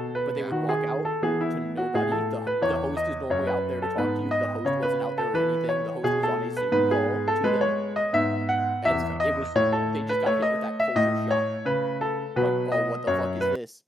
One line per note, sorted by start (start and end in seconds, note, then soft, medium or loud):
0.00 0.37 B2 soft
0.00 1.17 B3 soft
0.00 0.15 A4 medium
0.15 0.46 B4 medium
0.51 1.08 D#3 soft
0.51 0.69 F#4 medium
0.69 0.99 G#4 medium
1.05 1.22 A4 medium
1.22 1.78 E3 soft
1.22 3.94 B3 soft
1.22 1.40 G#4 medium
1.41 1.70 E4 medium
1.77 1.93 F#4 medium
1.94 2.49 A2 soft
1.94 2.11 G#4 medium
2.12 2.45 A4 medium
2.47 2.62 B4 medium
2.61 3.16 E2 soft
2.61 2.91 C#5 medium
2.97 3.25 D#5 medium
3.30 3.84 F#2 soft
3.30 3.47 C#5 medium
3.47 3.81 B4 medium
3.82 3.98 A4 medium
3.97 4.52 G#2 soft
3.97 6.69 B3 soft
3.97 4.32 B4 medium
4.31 4.65 D#5 medium
4.65 5.21 C#3 soft
4.65 4.83 C#5 medium
4.83 5.18 B4 medium
5.18 5.35 A4 medium
5.34 5.90 E3 soft
5.34 5.65 B4 medium
5.69 6.04 C#5 medium
6.03 6.59 B2 soft
6.03 6.22 G#4 medium
6.23 6.52 A4 medium
6.57 6.71 B4 medium
6.72 7.28 G#2 soft
6.72 8.08 B3 soft
6.72 6.90 B4 medium
6.91 7.26 G#4 medium
7.28 7.44 A4 medium
7.44 7.99 G#3 medium
7.44 7.61 B4 medium
7.61 7.90 C#5 medium
7.96 8.13 D#5 medium
8.13 8.69 G#2 medium
8.13 9.50 B3 soft
8.13 8.48 E5 medium
8.49 8.83 F#5 medium
8.85 9.41 E2 soft
8.85 9.14 E5 medium
9.20 9.50 D#5 medium
9.55 10.11 A2 soft
9.55 10.24 A3 soft
9.55 9.73 C#5 medium
9.72 10.08 A4 medium
10.09 10.26 B4 medium
10.26 10.81 A3 soft
10.26 10.43 C#5 medium
10.42 10.77 D#5 medium
10.80 10.96 E5 medium
10.95 11.52 A2 soft
10.95 12.33 A3 soft
10.95 11.31 D#5 medium
11.31 11.66 C#5 medium
11.65 12.22 C#3 soft
11.65 11.96 B4 medium
12.01 12.31 A4 medium
12.36 12.92 B2 medium
12.36 13.55 F#3 soft
12.36 12.66 B4 medium
12.72 13.07 D#5 medium
13.07 13.55 F#2 soft
13.07 13.37 C#5 medium
13.41 13.55 B4 medium